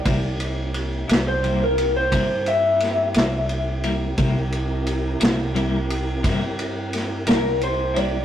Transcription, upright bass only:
X:1
M:12/8
L:1/8
Q:3/8=58
K:C
V:1 name="Upright bass" clef=bass
C,,3 C,,3 G,,3 C,,3 | C,,3 C,,3 G,,3 C,,3 |]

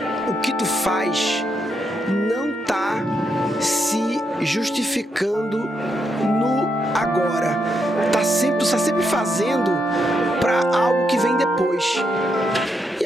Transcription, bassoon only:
X:1
M:3/4
L:1/16
Q:1/4=72
K:Dm
V:1 name="Bassoon"
F,,8 G,,4 | A,,8- A,,2 z2 | A4 G4 F4 | D6 E2 F4 |
c4 B2 c B A3 z |]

